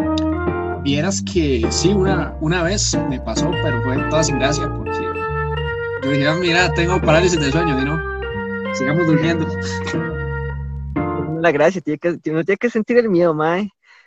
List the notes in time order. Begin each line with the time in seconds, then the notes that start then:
Already playing: D#4
0.02 E2
0.32 F4
0.46 F2 F3 A3 D#4 G4
0.90 G2
1.34 D#2
1.63 F3 A3 D#4 G4
1.77 D2
2.06 E3 A#3 D4
2.21 C2
2.65 A#1
2.93 A#1 E3 A#3 D4
3.09 C2
3.36 E3 A#3 D4
3.52 A1 A#4
3.95 A#1 F3 A3 D4 A4
4.29 G#4
4.83 F1 A4
5.15 A4
5.27 D2
5.57 A#4
5.71 G1
6.02 C5
6.43 G1
6.47 A#4
6.58 D2
6.91 G4
7.02 G3 A#3 F4 A4
7.07 C5
7.32 C#2
7.37 A#4
7.46 C2
7.52 G#4
7.80 G4
8.22 A#4
8.34 G2
8.65 C5
9.05 G2 B4
9.21 F#2 E3 A#3 D#4 A#4
9.93 F#2 E3 A#3 D#4
10.09 C#2
10.96 F2 D#3 A3 D4 F4